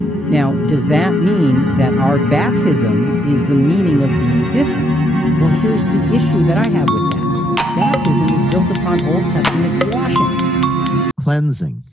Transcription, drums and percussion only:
6.64 closed hi-hat
6.88 closed hi-hat
7.12 closed hi-hat
7.58 clap, closed hi-hat
7.94 cross-stick
8.05 closed hi-hat
8.28 closed hi-hat
8.52 closed hi-hat
8.75 closed hi-hat
8.99 closed hi-hat
9.46 clap, closed hi-hat
9.81 cross-stick
9.92 closed hi-hat
10.16 closed hi-hat
10.39 closed hi-hat
10.63 closed hi-hat
10.86 closed hi-hat

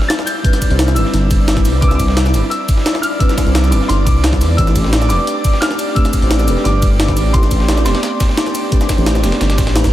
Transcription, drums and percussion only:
0.02 snare
0.10 snare, closed hi-hat
0.19 snare
0.27 closed hi-hat, ride, cabasa
0.44 kick, closed hi-hat
0.53 snare, closed hi-hat, cabasa
0.62 kick, closed hi-hat, ride, cabasa
0.70 closed hi-hat
0.79 snare, closed hi-hat
0.88 snare, cabasa
0.96 closed hi-hat, ride, cabasa
1.05 snare
1.13 snare, closed hi-hat
1.31 kick, closed hi-hat, ride, cabasa
1.48 snare, closed hi-hat
1.57 kick, snare, closed hi-hat
1.65 closed hi-hat, open hi-hat, ride, cabasa
1.82 kick, closed hi-hat
1.91 snare, cabasa
2.00 kick, closed hi-hat, ride, cabasa
2.08 snare
2.17 snare, closed hi-hat
2.26 snare, cabasa
2.34 snare, closed hi-hat, ride, cabasa
2.51 closed hi-hat
2.69 kick, closed hi-hat, ride, cabasa
2.77 snare
2.86 snare, closed hi-hat
2.95 snare
3.03 closed hi-hat, ride, cabasa
3.20 kick, closed hi-hat
3.29 snare, closed hi-hat, cabasa
3.38 kick, snare, closed hi-hat, ride, cabasa
3.47 closed hi-hat
3.55 snare, closed hi-hat
3.64 snare, cabasa
3.72 closed hi-hat, ride, cabasa
3.81 snare
3.89 snare, closed hi-hat
4.07 kick, closed hi-hat, ride, cabasa
4.24 snare, closed hi-hat
4.33 kick, snare, closed hi-hat
4.41 closed hi-hat, open hi-hat, ride, cabasa
4.58 kick, closed hi-hat
4.67 snare, cabasa
4.76 kick, closed hi-hat, ride, cabasa
4.84 snare
4.93 snare, closed hi-hat
5.02 snare, cabasa
5.10 snare, closed hi-hat, ride, cabasa
5.27 closed hi-hat
5.45 kick, closed hi-hat, ride, cabasa
5.53 snare
5.62 snare, closed hi-hat
5.71 snare
5.79 closed hi-hat, ride, cabasa
5.96 kick, closed hi-hat
6.05 snare, closed hi-hat, cabasa
6.13 kick, closed hi-hat, ride, cabasa
6.22 closed hi-hat
6.31 snare, closed hi-hat
6.39 snare, cabasa
6.48 closed hi-hat, ride, cabasa
6.57 snare
6.65 snare, closed hi-hat
6.82 kick, closed hi-hat, ride, cabasa
7.00 snare, closed hi-hat
7.08 kick, snare, closed hi-hat
7.17 closed hi-hat, open hi-hat, ride, cabasa
7.34 kick, closed hi-hat
7.43 snare, cabasa
7.51 kick, closed hi-hat, ride, cabasa
7.60 snare
7.68 snare, closed hi-hat
7.77 snare, cabasa
7.86 snare, closed hi-hat, ride, cabasa
7.95 snare, closed hi-hat
8.03 snare, closed hi-hat
8.20 kick, snare, closed hi-hat, ride, cabasa
8.29 snare
8.37 snare, closed hi-hat
8.46 snare
8.55 closed hi-hat, ride, cabasa
8.72 kick, closed hi-hat
8.81 snare, closed hi-hat, cabasa
8.89 kick, snare, closed hi-hat, ride, cabasa
8.98 closed hi-hat
9.06 snare, closed hi-hat
9.15 snare, cabasa
9.24 snare, closed hi-hat, ride, cabasa
9.32 snare, closed hi-hat
9.41 snare, closed hi-hat
9.50 snare, closed hi-hat, cabasa
9.58 kick, snare, closed hi-hat, ride, cabasa
9.67 snare, closed hi-hat
9.76 snare, closed hi-hat
9.84 kick, snare, cabasa

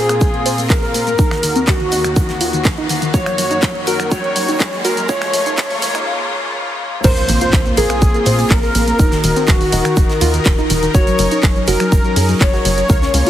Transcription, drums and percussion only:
0.09 finger snap, closed hi-hat, shaker
0.21 kick, closed hi-hat, shaker
0.34 closed hi-hat
0.46 open hi-hat, shaker
0.58 closed hi-hat, shaker
0.69 kick, snare, clap, closed hi-hat, shaker
0.83 snare, closed hi-hat
0.94 open hi-hat, shaker
1.07 closed hi-hat, shaker
1.19 kick, closed hi-hat, shaker
1.31 finger snap, snare, closed hi-hat
1.43 open hi-hat, shaker
1.56 closed hi-hat, shaker
1.67 kick, snare, clap, closed hi-hat, shaker
1.80 closed hi-hat
1.92 open hi-hat, shaker
2.04 finger snap, closed hi-hat, shaker
2.16 kick, closed hi-hat, shaker
2.29 snare, closed hi-hat
2.41 open hi-hat, shaker
2.53 closed hi-hat, shaker
2.65 kick, snare, clap, closed hi-hat, shaker
2.78 closed hi-hat
2.89 open hi-hat, shaker
3.02 closed hi-hat, shaker
3.14 kick, closed hi-hat, shaker
3.26 finger snap, closed hi-hat
3.38 open hi-hat, shaker
3.51 closed hi-hat, shaker
3.62 kick, snare, clap, closed hi-hat, shaker
3.75 closed hi-hat
3.87 open hi-hat, shaker
4.00 finger snap, closed hi-hat, shaker
4.11 kick, closed hi-hat, shaker
4.24 closed hi-hat
4.36 open hi-hat, shaker
4.48 closed hi-hat, shaker
4.60 kick, snare, clap, closed hi-hat, shaker
4.72 snare, closed hi-hat
4.85 open hi-hat, shaker
4.97 closed hi-hat, shaker
5.09 kick, closed hi-hat, shaker
5.21 finger snap, snare, closed hi-hat
5.33 open hi-hat, shaker
5.46 closed hi-hat, shaker
5.58 kick, snare, clap, closed hi-hat, shaker
5.70 open hi-hat
5.82 open hi-hat, shaker
5.95 finger snap, closed hi-hat, shaker
7.04 kick, closed hi-hat, crash, shaker
7.16 closed hi-hat, shaker
7.28 open hi-hat, ride, shaker
7.41 closed hi-hat, shaker
7.53 kick, snare, clap, closed hi-hat, shaker
7.66 closed hi-hat, shaker
7.77 open hi-hat, ride, shaker
7.90 finger snap, closed hi-hat, shaker
8.02 kick, closed hi-hat, shaker
8.14 closed hi-hat, shaker
8.26 open hi-hat, ride, shaker
8.39 closed hi-hat, shaker
8.50 kick, snare, clap, closed hi-hat, shaker
8.63 snare, closed hi-hat, shaker
8.75 open hi-hat, ride, shaker
8.88 closed hi-hat, shaker
8.99 kick, closed hi-hat, shaker
9.11 snare, closed hi-hat, shaker
9.24 open hi-hat, ride, shaker
9.36 closed hi-hat, shaker
9.47 kick, snare, clap, closed hi-hat, shaker
9.61 open hi-hat, shaker
9.72 open hi-hat, ride, shaker
9.85 finger snap, closed hi-hat, shaker
9.96 kick, closed hi-hat, shaker
10.09 snare, closed hi-hat, shaker
10.21 open hi-hat, ride, shaker
10.34 closed hi-hat, shaker
10.45 kick, snare, clap, closed hi-hat, shaker
10.58 closed hi-hat, shaker
10.70 open hi-hat, ride, shaker
10.83 closed hi-hat, shaker
10.94 kick, closed hi-hat, shaker
11.07 closed hi-hat, shaker
11.18 open hi-hat, ride, shaker
11.31 closed hi-hat, shaker
11.43 kick, snare, clap, closed hi-hat, shaker
11.56 closed hi-hat, shaker
11.67 open hi-hat, ride, shaker
11.80 finger snap, closed hi-hat, shaker
11.92 kick, closed hi-hat, shaker
12.04 closed hi-hat, shaker
12.16 open hi-hat, ride, shaker
12.29 closed hi-hat, shaker
12.41 kick, snare, clap, closed hi-hat, shaker
12.53 snare, closed hi-hat, shaker
12.65 open hi-hat, ride, shaker
12.78 closed hi-hat, shaker
12.89 kick, closed hi-hat, shaker
13.02 snare, closed hi-hat, shaker
13.14 open hi-hat, ride, shaker

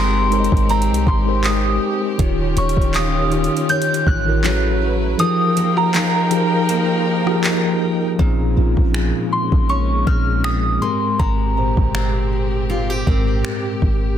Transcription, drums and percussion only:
0.32 closed hi-hat
0.44 closed hi-hat
0.52 kick
0.57 closed hi-hat
0.69 closed hi-hat
0.82 closed hi-hat
0.94 closed hi-hat
1.07 kick
1.44 clap, closed hi-hat
2.19 kick, closed hi-hat
2.57 closed hi-hat
2.69 closed hi-hat
2.77 kick
2.82 closed hi-hat
2.94 clap, closed hi-hat
3.32 closed hi-hat
3.44 closed hi-hat
3.57 closed hi-hat
3.69 closed hi-hat
3.82 closed hi-hat
3.94 closed hi-hat
4.07 kick
4.44 clap, closed hi-hat
5.19 closed hi-hat
5.57 closed hi-hat
5.77 cross-stick
5.94 clap, closed hi-hat
6.31 closed hi-hat
6.69 closed hi-hat
7.27 cross-stick
7.44 clap, closed hi-hat
8.19 kick
8.77 kick
8.94 finger snap
9.52 kick
10.07 kick
10.44 finger snap
11.19 kick
11.77 kick
11.95 finger snap
13.07 kick
13.45 finger snap
13.82 kick

